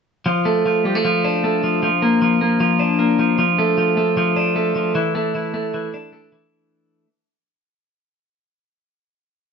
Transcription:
clean electric guitar
0.26 F3
0.45 A3
0.66 F3
0.85 G3
0.95 A3
1.05 F3
1.25 D4
1.44 A3
1.64 F3
1.83 F3
2.02 A#3
2.22 F3
2.41 A#3
2.60 F3
2.79 D4
2.99 A#3
3.19 F3
3.39 F3
3.59 A3
3.78 F3
3.97 A3
4.17 F3
4.36 D4
4.56 A3
4.75 F3
4.95 E3
5.15 A3
5.35 E3
5.54 A3
5.74 E3
5.94 D4
6.13 A3
6.32 E3

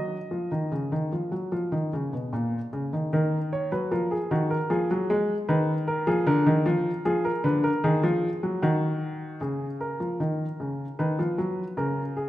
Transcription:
grand piano
Already playing: F#3 D#5
0.31 F3
0.52 D#3
0.72 C#3
0.92 D#3
1.12 F3
1.32 F#3
1.52 F3
1.72 D#3
1.93 C#3
2.13 B2
2.33 A#2
2.73 C#3
2.93 D#3
3.13 D#3 A#4
3.53 C#5
3.72 F#3 B4
3.91 F3 A#4
4.11 G#4
4.31 D#3 F#4
4.50 A#4
4.70 F3 G#4
4.91 F#3
5.10 G#3
5.49 D#3 B4
5.88 A#4
6.07 F3 G#4
6.27 D3 A#4
6.46 D#3
6.66 F3
7.05 F3 G#4
7.25 A#4
7.44 D3 B4
7.64 A#4
7.84 D#3 G#4
8.03 F3
8.43 F#3
8.62 D#3 F#4
9.41 C#3 G#4
9.81 A#4
10.00 F3
10.20 D#3
10.60 C#3
10.99 D#3 B4
11.19 F3
11.38 F#3
11.77 C#3 A#4
12.17 G#4

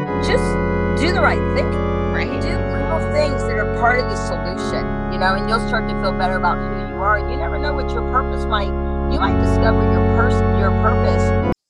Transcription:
pipe organ
0.06 F1 F2 G#3 C#4 G#4 B4
1.72 D5
2.27 F#1 F#2 A3 C#4 F#4 C#5
3.40 A4
4.56 C#1 C#2 G#3 C#4 F#4 G#4
6.89 C#1 C#2 G#3 C#4 F4
9.19 F#1 F#2 A3 C#4 F#4 A4
10.87 C#5
11.42 G#1 G#2 F3 B3 F4 B4

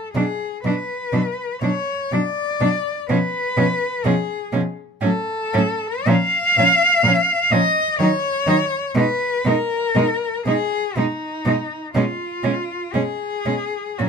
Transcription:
cello
Already playing: A4
0.14 B2 F#3 D4 G#4
0.64 B2 F#3 D4 B4
1.13 B2 F#3 D4
1.62 B2 F#3 D4 C#5
2.12 B2 F#3 D4 D5
2.61 B2 F#3 D4
3.09 B2 F3 C#4 B4
3.57 B2 F3 C#4
4.05 B2 F3 C#4 G#4
4.53 B2 F3 C#4
5.01 A2 F#3 C#4 A4
5.54 A2 F#3 C#4
6.06 A#2 F3 C#4 F5
6.57 A#2 F3 C#4
7.03 A#2 F3 C#4
7.51 A#2 F3 C#4 D#5
7.99 D#3 F#3 D#4 C#5
8.47 D#3 F#3 D#4
8.95 B2 G#3 D#4 B4
9.45 B2 G#3 D#4 A#4
9.95 B2 G#3 D#4
10.46 B2 G#3 D#4 G#4
10.96 B2 G#3 D#4
11.45 B2 G#3 D#4
11.95 B2 G#3 C#4 F4
12.44 B2 G#3 C#4
12.93 B2 G#3 C#4 G#4
13.46 B2 G#3 C#4
13.98 A#2 F#3 C#4 F#4

